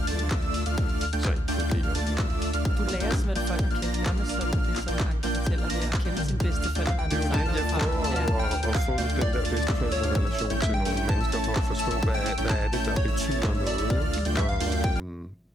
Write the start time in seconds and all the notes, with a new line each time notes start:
0.07 D2 A3 D4 F4 D5 A5 A6, open hi-hat
0.19 closed hi-hat
0.31 D2 A3 D4 F4 D5 E5 E6, kick, clap, closed hi-hat
0.42 closed hi-hat
0.54 open hi-hat
0.66 D2 A3 D4 F4 D5 F5 F6, closed hi-hat
0.78 D2 A3 D4 F6, kick, closed hi-hat
0.89 closed hi-hat
1.01 open hi-hat
1.13 D2 A3 D4 F4 D5 G5 G6, closed hi-hat
1.25 kick, clap, closed hi-hat
1.36 closed hi-hat
1.48 D2 A3 D4 F4 D5 G5 G6, open hi-hat
1.60 closed hi-hat
1.71 kick, closed hi-hat
1.83 D2 A3 D4 F4 D5 F5 F6, closed hi-hat
1.95 D2 A3 D4 F4 D5 A5 A6, open hi-hat
2.07 open hi-hat
2.18 D2 A3 D4 D5 E6, kick, clap, closed hi-hat
2.30 closed hi-hat
2.42 open hi-hat
2.53 D2 A3 D4 F4 D5 F5 F6, closed hi-hat
2.65 A#1 A#3 F6, kick, closed hi-hat
2.77 closed hi-hat
2.89 open hi-hat
3.00 A#1 A#3 D4 F4 D5 G5 G6, closed hi-hat
3.12 kick, clap, closed hi-hat
3.24 closed hi-hat
3.35 A#1 A#3 D4 F4 D5 G5 G6, open hi-hat
3.47 closed hi-hat
3.59 kick, closed hi-hat
3.71 A#1 A#3 D4 F4 D5 F5 F6, closed hi-hat
3.82 A#1 A#3 D4 F4 D5 A#5 A#6, open hi-hat
3.94 closed hi-hat
4.06 A#1 A#3 D4 F4 F5 F6, kick, clap, closed hi-hat
4.18 closed hi-hat
4.29 open hi-hat
4.41 A#1 A#3 D4 F4 D5 F5 F6, closed hi-hat
4.53 A#1 A#3 D4 F4 D5 F5 F6, kick, closed hi-hat
4.64 closed hi-hat
4.76 clap, open hi-hat
4.88 A#1 A#3 D4 F4 D5 G5 G6, closed hi-hat
5.00 kick, clap, closed hi-hat
5.11 closed hi-hat
5.23 A#1 A#3 D4 F4 D5 G5 G6, open hi-hat
5.35 closed hi-hat
5.46 kick, closed hi-hat
5.58 A#1 A#3 D4 F4 D5 F5 F6, closed hi-hat
5.70 A#1 A#3 D4 F4 D5 A#5 A#6, open hi-hat
5.82 open hi-hat
5.93 kick, clap, closed hi-hat
6.05 A#1 A#3 D4 F4 D5 G5 G6, closed hi-hat, high tom
6.17 open hi-hat, mid tom
6.28 closed hi-hat, mid tom
6.40 D2 A3 D4 F4 D5 F5 F6, kick, closed hi-hat
6.52 closed hi-hat
6.64 open hi-hat
6.75 D2 A3 D4 F4 D5 G5 G6, closed hi-hat
6.87 F5, kick, clap, closed hi-hat
6.99 G5, closed hi-hat
7.10 D2 A3 D4 F4 D5 G5 G6, open hi-hat
7.22 closed hi-hat
7.34 A5, kick, closed hi-hat
7.46 D2 A3 D4 F4 D5 F5 F6, closed hi-hat
7.57 D2 A3 D4 F4 D5 A5 A6, open hi-hat
7.69 closed hi-hat
7.81 D2 D4 E6, kick, clap, closed hi-hat
7.92 closed hi-hat
8.04 A5, open hi-hat
8.16 D2 A3 D4 F4 D5 F5 F6, closed hi-hat
8.28 D2 A3 F6, kick, closed hi-hat
8.39 G5, closed hi-hat
8.51 open hi-hat
8.63 D2 A3 D4 F4 D5 G5 G6, closed hi-hat
8.74 F5, kick, clap, closed hi-hat
8.86 closed hi-hat
8.98 D2 A3 D4 F4 D5 G5 G6, open hi-hat
9.10 closed hi-hat
9.21 D5, kick, closed hi-hat
9.33 D2 A3 D4 F4 D5 F5 F6, closed hi-hat
9.45 D2 A3 D4 F4 D5 A5 A6, open hi-hat
9.57 open hi-hat
9.68 D2 E6, kick, clap, closed hi-hat
9.80 closed hi-hat
9.92 C#5, open hi-hat
10.03 D2 A3 D4 F4 D5 F5 F6, closed hi-hat
10.15 A1 E6, kick, closed hi-hat
10.27 closed hi-hat
10.38 open hi-hat
10.50 A1 A3 C#4 E4 C#5 G5 G6, closed hi-hat
10.62 E5, kick, clap, closed hi-hat
10.74 G5, closed hi-hat
10.85 A1 A3 C#4 E4 C#5 G5 G6, open hi-hat
10.97 closed hi-hat
11.09 A5, kick, closed hi-hat
11.21 A1 A3 C#4 E4 C#5 E5 E6, closed hi-hat
11.32 A1 A3 C#4 E4 C#5 A5 A6, open hi-hat
11.44 closed hi-hat
11.56 A1 E4 C#5 E5 E6, kick, clap, closed hi-hat
11.67 closed hi-hat
11.79 A5, open hi-hat
11.91 A1 A3 C#4 E4 C#5 E5 E6, closed hi-hat
12.03 A1 A3 C#4 E4 C#5 E5 E6, kick, closed hi-hat
12.14 G5, closed hi-hat
12.26 open hi-hat
12.38 A1 A3 C#4 E4 C#5 G5 G6, closed hi-hat
12.49 A5, kick, clap, closed hi-hat
12.61 closed hi-hat
12.73 A1 A3 C#4 E4 C#5 G5 G6, open hi-hat
12.85 closed hi-hat
12.96 C#5, kick, closed hi-hat
13.08 A1 A3 C#4 E4 C#5 E5 E6, closed hi-hat
13.20 A1 A3 C#4 E4 C#5 A5 A6, open hi-hat
13.31 open hi-hat
13.43 A1 A3 E4 E5 E6, kick, clap, closed hi-hat
13.55 closed hi-hat
13.67 D5, open hi-hat
13.78 A1 A3 C#4 E4 C#5 E5 E6, closed hi-hat
13.90 D2 D4 F6, kick, closed hi-hat
14.02 closed hi-hat
14.13 open hi-hat, ride
14.25 D2 A3 D4 F4 D5 G5 G6, closed hi-hat
14.37 E5, kick, clap, closed hi-hat
14.49 F5, closed hi-hat
14.60 D2 A3 D4 F4 D5 G5 G6, open hi-hat, ride
14.72 closed hi-hat
14.84 G5, kick, closed hi-hat
14.96 D2 A3 D4 F4 D5 F5 F6, closed hi-hat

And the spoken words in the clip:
mm. øh, så ikke fungerer, når du Du lærer ud. simpelthen folk at kende, nærmest som det, som Anker fortæller ved at kende sine bedste forældre, når han Det er jo designer det, jeg prøver Ja. at, at få den der bedsteforældrerelation til mm. nogle mennesker, for at forstå, hvad, hvad er det, der betyder noget, ikke? Mm. Og, øhm,